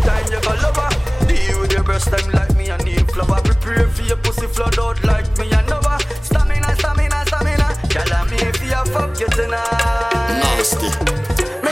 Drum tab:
HH |----------------|------o---------|------o---------|------o---------|
SH |xxxxxxxxxxxxxxxx|xxxxxxxxxxxxxxxx|xxxxxxxxxxxxxxxx|xxxxxxxxxxxxxxxx|
SD |---r-r-r--r---r-|---r-r-r--r---r-|---r-r-r--r---r-|---r-r-r--r---r-|
T2 |-------------oo-|-------------o--|-------------o--|-------------o--|
BD |o---o---o---o-o-|o---o---o---o---|o---o---o---o---|o---o---o---o---|

HH |------o-------o-|
SH |xxxxxxxxxxxxxxxx|
SD |---r-r-r--r---r-|
T2 |-------------oo-|
BD |o---o---o---o-o-|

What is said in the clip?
time you go lover. Deal with your breast time like me and need flower. Prepare for your pussy flood out like me and Noah. Stamina, stamina, stamina. Girl, I'm here for your fuck you tonight. Nasty. Me